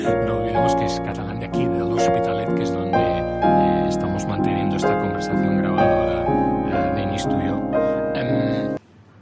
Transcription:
<<
  \new Staff \with { instrumentName = "Grand piano" } { \time 3/4 \key bes \dorian \tempo 4 = 62 <bes' des'' f''>8 <des'' f'' aes''>4. <bes' des'' f''>4 | <c'' ees'' g''>8 <ees'' f'' aes''>4. <aes' c'' f''>4 | <des'' ees'' g''>8 aes''8 <c'' des'' f''>4 <bes' c'' ees''>4 | }
  \new Staff \with { instrumentName = "Grand piano" } { \time 3/4 \key bes \dorian bes,,8 <f bes des' f'>4 <f bes des' f'>4 <f bes des' f'>8 | bes,,8 <ees g c' f'>4 <ees g c' f'>4 <ees g c' f'>8 | bes,,8 <des aes c' ees'>4 <des aes c' ees'>4 <des aes c' ees'>8 | }
>>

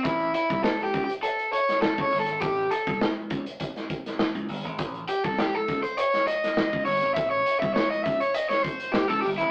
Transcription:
<<
  \new Staff \with { instrumentName = "Overdriven electric guitar" } { \time 4/4 \key a \mixolydian \tempo 4 = 101 e'8 e'8 \tuplet 3/2 { a'8 g'8 g'8 } a'8 cis''8 \tuplet 3/2 { a'8 cis''8 a'8 } | g'8 a'8 r2. | r8 g'16 a'16 g'16 a'8 c''16 cis''8 dis''4 cis''8 | e''16 cis''8 e''16 cis''16 dis''16 e''16 cis''16 dis''16 cis''16 c''8 g'16 a'16 g'16 e'16 | }
  \new Staff \with { instrumentName = "Slap bass" } { \clef bass \time 4/4 \key a \mixolydian a,,8 r16 c,16 r8 cis,16 r4. cis,16 g,,16 gis,,16 | a,,8 r16 c,16 r8 cis,16 r4. cis,16 g,,16 gis,,16 | a,,8 r16 c,16 r8 cis,16 r4. cis,16 g,,16 gis,,16 | a,,8 r16 c,16 r8 cis,16 r4. cis,16 g,,16 gis,,16 | }
  \new DrumStaff \with { instrumentName = "Drums" } \drummode { \time 4/4 <hh bd>16 hh16 hh16 <hh bd>16 sn16 hh16 <hh bd>16 hh16 hh16 hh16 hh16 <hh sn>16 sn16 <hh bd>16 hho16 hh16 | <hh bd>16 hh16 hh16 <hh bd>16 sn8 <hh bd>16 hh16 <hh bd>16 <hh sn>16 <hh bd>16 <hh sn>16 sn16 hh16 hho16 hh16 | <hh bd>16 hh16 hh16 <hh bd>16 sn8 <hh bd>16 hh16 hh16 <hh sn>16 hh16 <hh sn>16 sn16 bd16 hho16 hh16 | <hh bd>16 hh16 hh16 <hh bd>16 sn16 hh16 <hh bd>16 hh16 hh16 <hh sn>16 <hh bd>16 hh16 sn16 hh16 hho16 hh16 | }
>>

